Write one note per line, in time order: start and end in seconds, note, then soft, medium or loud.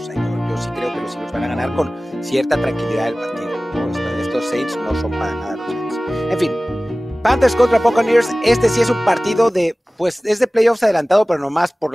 0.00 0.15 D#3 medium
0.00 0.15 A#3 medium
0.00 0.16 D#4 medium
0.00 0.16 F#4 medium
0.15 0.66 A#1 medium
0.15 0.54 A#2 medium
0.15 0.53 F3 medium
0.15 0.54 A#3 medium
0.15 0.25 D4 medium
0.15 0.54 D4 medium
0.15 0.25 F4 medium
0.15 0.55 F4 medium
0.35 0.71 D4 medium
0.35 0.72 F4 medium
0.54 0.92 F3 soft
0.54 0.94 A#3 medium
0.54 0.93 D4 soft
0.54 0.94 F4 soft
0.74 0.95 F4 medium
0.74 0.96 G#4 medium
0.93 1.32 F3 medium
0.93 1.33 A#3 medium
0.93 1.13 D4 medium
0.93 1.33 D4 medium
0.93 1.33 F4 medium
0.93 1.13 F#4 medium
1.14 1.31 D4 medium
1.14 1.31 F4 medium
1.32 1.84 F2 medium
1.32 1.73 A#2 medium
1.32 1.71 F3 medium
1.32 1.73 A#3 medium
1.32 1.51 D4 medium
1.32 1.72 D4 medium
1.32 1.51 F4 medium
1.32 1.73 F4 medium
1.52 2.01 F4 medium
1.52 2.01 G#4 medium
1.73 2.10 F3 soft
1.73 2.12 A#3 medium
1.73 2.11 D4 medium
1.73 2.12 F4 soft
2.12 2.32 F3 medium
2.12 2.32 A#3 medium
2.12 2.32 D4 medium
2.12 2.31 F4 medium
2.32 2.51 A#3 soft
2.32 2.51 D4 soft
2.32 2.52 F4 soft
2.52 3.04 A#1 medium
2.52 2.92 A#2 medium
2.52 2.91 F3 medium
2.52 2.92 A#3 medium
2.52 2.92 D4 medium
2.52 2.92 F4 medium
2.52 2.72 A#4 medium
2.52 2.71 D5 medium
2.74 3.11 A#4 medium
2.74 3.11 D5 medium
2.92 3.30 F3 soft
2.92 3.32 A#3 soft
2.92 3.32 D4 soft
2.92 3.32 F4 soft
3.15 3.36 B4 medium
3.15 3.36 D#5 medium
3.32 3.71 F3 medium
3.32 3.73 A#3 medium
3.32 3.72 D4 medium
3.32 3.72 F4 medium
3.32 3.39 A#4 medium
3.32 3.39 D5 medium
3.37 3.46 B4 medium
3.37 3.45 D#5 medium
3.44 3.55 A#4 medium
3.44 3.55 D5 medium
3.54 3.72 F#4 medium
3.54 3.72 A#4 medium
3.72 4.23 F2 medium
3.72 4.12 A#2 medium
3.72 4.09 F3 medium
3.72 4.11 A#3 medium
3.72 4.11 D4 medium
3.72 4.12 F4 medium
3.72 3.83 A#4 medium
3.72 3.83 D5 medium
3.94 4.35 A#4 medium
3.94 4.35 D5 loud
4.11 4.31 F3 medium
4.11 4.31 A#3 soft
4.11 4.31 D4 medium
4.11 4.30 F4 soft
4.31 4.51 A#3 soft
4.31 4.51 D4 soft
4.31 4.50 F4 soft
4.31 4.54 B4 medium
4.31 4.56 D#5 medium
4.52 4.89 F3 medium
4.52 4.89 A#3 medium
4.52 4.89 D4 medium
4.52 4.90 F4 medium
4.52 4.75 A#4 medium
4.52 4.74 D5 loud
4.73 4.91 F#4 medium
4.73 4.91 A#4 medium
4.89 5.41 D#2 loud
4.89 5.27 D#3 medium
4.89 5.29 A#3 medium
4.89 5.29 D#4 medium
4.89 5.30 F#4 medium
4.89 5.00 F#4 medium
4.89 5.00 A#4 medium
5.11 5.47 F#4 medium
5.11 5.47 A#4 medium
5.28 5.48 D#3 medium
5.28 5.48 A#3 medium
5.28 5.47 D#4 soft
5.28 5.46 F#4 medium
5.47 5.66 A#3 soft
5.47 5.67 D#4 soft
5.47 5.67 F#4 soft
5.56 5.73 F#4 medium
5.56 5.72 A#4 medium
5.67 5.87 D#3 medium
5.67 5.87 A#3 medium
5.67 5.88 D#4 medium
5.67 5.88 F#4 medium
5.67 5.92 F#4 medium
5.71 5.91 D#4 medium
5.89 6.07 A#3 soft
5.89 6.07 D#4 soft
5.89 6.07 F#4 medium
5.89 6.10 F#4 medium
5.89 6.11 A#4 medium
6.07 6.47 A#1 medium
6.07 6.47 D#3 medium
6.07 6.48 A#3 medium
6.07 6.49 D#4 medium
6.07 6.49 F#4 medium
6.07 6.89 A#4 medium
6.07 6.89 D#5 medium
6.47 6.68 D#3 soft
6.47 6.68 A#3 medium
6.47 6.68 D#4 medium
6.47 6.67 F#4 soft
6.67 6.86 G#1 medium
6.67 6.87 A#3 soft
6.67 6.88 D#4 soft
6.67 6.88 F#4 soft
6.87 7.07 A#1 medium
6.87 7.28 D#3 medium
6.87 7.28 A#3 medium
6.87 7.29 D#4 medium
6.87 7.29 F#4 medium
7.09 7.27 D2 medium
7.28 7.81 D#2 loud
7.28 7.67 D#3 medium
7.28 7.69 A#3 medium
7.28 7.68 D#4 medium
7.28 7.35 F#4 medium
7.28 7.69 F#4 medium
7.28 7.35 A#4 medium
7.34 7.42 G#4 medium
7.34 7.40 B4 medium
7.39 7.43 F#4 medium
7.39 7.43 A#4 medium
7.43 7.49 G#4 medium
7.43 7.49 B4 medium
7.48 7.87 F#4 medium
7.48 7.88 A#4 medium
7.68 7.88 D#3 medium
7.68 7.87 A#3 soft
7.68 7.87 D#4 soft
7.68 7.85 F#4 medium
7.87 8.08 A#3 soft
7.87 8.07 D#4 soft
7.87 8.07 F#4 soft
7.87 7.95 G#4 medium
7.87 7.94 B4 medium
7.93 8.00 A#4 medium
7.93 8.00 D5 medium
7.98 8.09 G#4 medium
7.98 8.08 B4 medium
8.07 8.28 D#3 medium
8.07 8.29 A#3 medium
8.07 8.28 D#4 medium
8.07 8.28 F#4 medium
8.07 8.27 F#4 medium
8.07 8.28 A#4 loud
8.26 8.45 A#3 soft
8.26 8.45 D#4 medium
8.26 8.46 D#4 medium
8.26 8.45 F#4 medium
8.26 8.46 F#4 medium
8.46 8.99 A#1 medium
8.46 8.84 D#3 medium
8.46 8.86 A#3 medium
8.46 8.66 D#4 medium
8.46 8.85 D#4 medium
8.46 8.66 F#4 loud
8.46 8.85 F#4 loud
8.64 9.44 F#4 medium
8.64 9.44 A#4 loud
8.86 9.23 D#3 medium
8.86 9.24 A#3 medium
8.86 9.24 D#4 medium
8.86 9.25 F#4 medium
9.25 9.45 D#3 medium
9.25 9.45 A#3 medium
9.25 9.45 D#4 medium
9.25 9.45 F#4 medium
9.46 9.49 F#4 medium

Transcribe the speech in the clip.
O sea, yo, yo sí creo que los Eagles van a ganar con cierta tranquilidad el partido. ¿no? estos Saints no son para nada los Saints. En fin, Panthers contra Buccaneers. Este sí es un partido de, pues es de playoffs adelantado, pero no más por